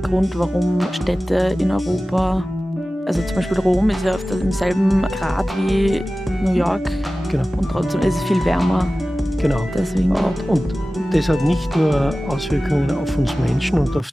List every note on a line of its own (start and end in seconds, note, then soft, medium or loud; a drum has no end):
0.03 0.59 B1 loud
0.03 0.31 F#3 medium
0.03 0.31 F#4 loud
0.03 kick loud
0.03 closed hi-hat medium
0.23 open hi-hat medium
0.33 0.42 E3 medium
0.33 0.41 E4 medium
0.42 0.79 D4 medium
0.42 0.79 D5 medium
0.42 closed hi-hat medium
0.62 closed hi-hat medium
0.81 0.99 E3 medium
0.81 0.99 E4 medium
0.81 clap loud
0.81 closed hi-hat medium
1.01 1.90 B1 loud
1.01 1.38 F#3 medium
1.01 1.37 F#4 medium
1.01 kick medium
1.01 closed hi-hat loud
1.20 closed hi-hat medium
1.40 1.58 E3 medium
1.40 1.57 E4 medium
1.40 closed hi-hat medium
1.49 closed hi-hat soft
1.59 1.87 D4 loud
1.59 1.87 D5 medium
1.59 closed hi-hat medium
1.79 open hi-hat medium
1.88 2.16 B2 loud
1.88 1.98 E3 medium
1.88 1.97 E4 medium
1.98 2.35 F#3 medium
1.98 2.35 F#4 medium
1.98 closed hi-hat medium
2.18 2.36 B1 loud
2.18 kick loud
2.18 closed hi-hat medium
2.37 2.74 E3 medium
2.37 2.74 E4 medium
2.76 3.13 D4 medium
2.76 3.13 D5 medium
3.15 3.71 E1 loud
3.15 3.43 A3 medium
3.15 3.43 A4 loud
3.15 3.52 E5 loud
3.15 kick loud
3.15 closed hi-hat medium
3.15 crash loud
3.35 closed hi-hat medium
3.44 3.53 G3 medium
3.44 3.53 G4 medium
3.54 3.91 F#3 medium
3.54 3.91 F#4 medium
3.54 closed hi-hat medium
3.73 4.39 E1 loud
3.73 kick loud
3.73 closed hi-hat medium
3.93 4.11 G3 medium
3.93 4.10 G4 medium
3.93 clap loud
3.93 closed hi-hat medium
4.13 4.50 A3 medium
4.13 4.49 A4 medium
4.13 closed hi-hat loud
4.32 closed hi-hat medium
4.42 4.70 E1 loud
4.42 kick loud
4.51 4.69 G3 medium
4.51 4.69 G4 medium
4.51 4.70 B5 medium
4.51 closed hi-hat medium
4.71 4.99 F#3 medium
4.71 4.98 F#4 medium
4.71 5.45 A5 loud
4.71 closed hi-hat medium
4.90 5.11 E1 loud
4.90 kick medium
4.90 closed hi-hat medium
5.00 5.09 G3 medium
5.00 5.09 G4 medium
5.10 5.21 D1 medium
5.10 5.47 B3 medium
5.10 5.47 B4 medium
5.10 closed hi-hat medium
5.16 5.29 E1 loud
5.16 closed hi-hat medium
5.23 closed hi-hat medium
5.29 5.48 E1 loud
5.29 kick loud
5.29 closed hi-hat medium
5.39 closed hi-hat medium
5.49 5.67 G3 medium
5.49 5.66 G4 medium
5.49 5.85 G5 medium
5.49 clap loud
5.49 closed hi-hat medium
5.68 6.24 E1 loud
5.68 6.05 A3 medium
5.68 6.05 A4 medium
5.68 kick loud
5.68 closed hi-hat loud
5.88 6.06 F#5 medium
5.88 closed hi-hat medium
6.07 6.25 G3 medium
6.07 6.25 G4 medium
6.07 6.26 G5 medium
6.07 closed hi-hat medium
6.07 open hi-hat medium
6.17 closed hi-hat soft
6.26 6.64 B1 loud
6.26 6.55 F#3 medium
6.26 6.54 F#4 loud
6.26 6.63 F#5 loud
6.26 kick loud
6.26 closed hi-hat medium
6.46 closed hi-hat medium
6.56 6.65 E3 medium
6.56 6.65 E4 medium
6.66 7.02 D4 medium
6.66 7.03 D5 medium
6.66 closed hi-hat medium
6.85 7.51 B1 loud
6.85 kick loud
6.85 closed hi-hat medium
7.05 7.22 E3 medium
7.05 7.22 E4 medium
7.05 clap loud
7.05 closed hi-hat medium
7.24 7.61 F#3 medium
7.24 7.61 F#4 medium
7.24 closed hi-hat loud
7.44 closed hi-hat medium
7.53 7.74 B1 loud
7.53 kick loud
7.63 7.81 E3 medium
7.63 7.81 E4 medium
7.63 7.82 D6 medium
7.63 closed hi-hat medium
7.73 8.01 D3 loud
7.82 8.10 D4 loud
7.82 8.11 D5 medium
7.82 8.76 B5 loud
7.82 closed hi-hat medium
8.02 8.39 B2 loud
8.02 kick medium
8.02 closed hi-hat medium
8.12 8.21 E3 medium
8.12 8.20 E4 medium
8.21 8.59 F#3 medium
8.21 8.58 F#4 medium
8.21 closed hi-hat soft
8.28 closed hi-hat medium
8.35 closed hi-hat medium
8.41 8.78 B1 loud
8.41 kick loud
8.41 closed hi-hat medium
8.60 8.97 E3 medium
8.60 8.97 E4 medium
8.60 clap loud
8.60 closed hi-hat medium
8.80 9.17 B1 loud
8.80 8.99 F#5 medium
8.80 kick medium
8.80 closed hi-hat loud
9.00 9.36 D4 medium
9.00 9.37 D5 medium
9.00 closed hi-hat medium
9.19 9.38 B1 loud
9.19 kick loud
9.19 closed hi-hat medium
9.19 open hi-hat medium
9.25 closed hi-hat medium
9.32 closed hi-hat medium
9.38 9.95 E1 loud
9.38 12.47 E3 medium
9.38 12.47 F#3 medium
9.38 9.66 A3 medium
9.38 14.00 E4 medium
9.38 9.66 A4 loud
9.38 9.75 E5 loud
9.38 kick loud
9.38 closed hi-hat medium
9.45 closed hi-hat medium
9.51 closed hi-hat medium
9.58 closed hi-hat medium
9.68 9.77 G3 medium
9.68 9.76 G4 medium
9.78 10.15 F#3 medium
9.78 10.14 F#4 medium
9.78 closed hi-hat medium
9.97 10.62 E1 loud
9.97 kick loud
9.97 closed hi-hat medium
10.16 10.34 G3 medium
10.16 10.34 G4 medium
10.16 clap loud
10.16 closed hi-hat medium
10.36 10.73 A3 medium
10.36 10.73 A4 medium
10.36 closed hi-hat loud
10.56 closed hi-hat medium
10.65 10.93 E1 loud
10.65 kick loud
10.74 10.93 G3 medium
10.74 10.92 G4 medium
10.74 10.93 B5 medium
10.74 closed hi-hat medium
10.94 11.22 F#3 medium
10.94 11.22 F#4 medium
10.94 11.68 A5 loud
10.94 closed hi-hat medium
11.14 11.35 E1 loud
11.14 kick medium
11.14 closed hi-hat medium
11.23 11.33 G3 medium
11.23 11.32 G4 medium
11.33 11.45 D1 loud
11.33 11.70 B3 medium
11.33 11.70 B4 medium
11.33 closed hi-hat medium
11.40 11.52 E1 loud
11.40 closed hi-hat medium
11.46 closed hi-hat medium
11.53 11.71 E1 loud
11.53 kick loud
11.53 closed hi-hat medium
11.62 closed hi-hat medium
11.72 11.90 G3 medium
11.72 11.90 G4 medium
11.72 12.09 G5 medium
11.72 clap loud
11.72 closed hi-hat medium
11.92 12.48 E1 loud
11.92 12.29 A3 medium
11.92 12.28 A4 medium
11.92 kick medium
11.92 closed hi-hat loud
12.11 12.30 F#5 loud
12.11 closed hi-hat medium
12.30 12.48 G3 medium
12.30 12.48 G4 medium
12.30 12.49 G5 medium
12.30 closed hi-hat medium
12.30 open hi-hat medium
12.40 closed hi-hat soft
12.50 12.88 B1 loud
12.50 14.00 D3 medium
12.50 12.78 F#3 medium
12.50 14.00 B3 medium
12.50 12.77 F#4 loud
12.50 12.87 F#5 loud
12.50 kick loud
12.50 closed hi-hat medium
12.70 closed hi-hat medium
12.79 12.88 E3 medium
12.79 12.88 E4 medium
12.89 13.26 D4 medium
12.89 13.26 D5 medium
12.89 closed hi-hat medium
13.09 13.74 B1 loud
13.09 kick loud
13.09 closed hi-hat medium
13.28 13.46 E3 medium
13.28 13.45 E4 medium
13.28 clap loud
13.28 closed hi-hat medium
13.47 13.85 F#3 medium
13.47 13.84 F#4 medium
13.47 closed hi-hat loud
13.67 closed hi-hat medium
13.77 13.98 B1 loud
13.77 kick loud
13.86 14.00 E3 medium
13.86 14.00 E4 medium
13.86 14.00 D6 medium
13.86 closed hi-hat medium
13.96 14.00 D3 loud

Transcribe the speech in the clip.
Grund, warum Städte in Europa, also zum Beispiel Rom ist ja auf dem selben Grad wie New York. Genau. Und trotzdem ist es viel wärmer. Genau. Deswegen dort. Und das hat nicht nur Auswirkungen auf uns Menschen und auf